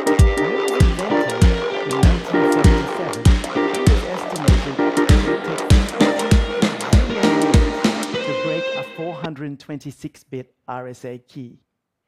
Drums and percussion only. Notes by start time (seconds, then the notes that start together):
0.07 closed hi-hat
0.19 kick, closed hi-hat
0.38 closed hi-hat
0.68 closed hi-hat
0.80 kick, snare, closed hi-hat
0.99 closed hi-hat
1.30 closed hi-hat
1.42 kick, snare, closed hi-hat
1.91 closed hi-hat
2.03 kick, snare, closed hi-hat
2.52 closed hi-hat
2.64 kick, snare, closed hi-hat
3.13 closed hi-hat
3.25 kick, snare, closed hi-hat
3.44 closed hi-hat
3.75 closed hi-hat
3.87 kick, snare, closed hi-hat
4.36 closed hi-hat
4.48 kick, snare, closed hi-hat
4.97 closed hi-hat
5.09 kick, snare, closed hi-hat
5.58 closed hi-hat
5.70 kick, snare, closed hi-hat
5.89 closed hi-hat
6.01 snare
6.19 closed hi-hat
6.31 kick, snare, closed hi-hat
6.62 snare
6.81 closed hi-hat
6.93 kick, snare, closed hi-hat
7.23 snare
7.42 closed hi-hat
7.54 kick, snare, closed hi-hat
7.84 snare
8.03 closed hi-hat